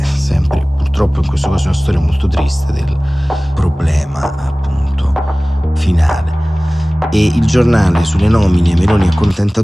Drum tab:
HH |xxxxxxxxxxxxxxxx|xxxxxxxxxxxxxxxx|xxxxxxxxxxxxxxxx|xxxxxxxxxxxxxxxx|
CP |----x-------xx--|----x-------x---|----x-------xx--|----x-------x---|

HH |xxxxxxxxxxxxxxxx|
CP |----x-------xx--|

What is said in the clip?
sempre, purtroppo in questo caso è una storia molto triste del problema appunto finale. E il giornale sulle nomine Meloni accontenta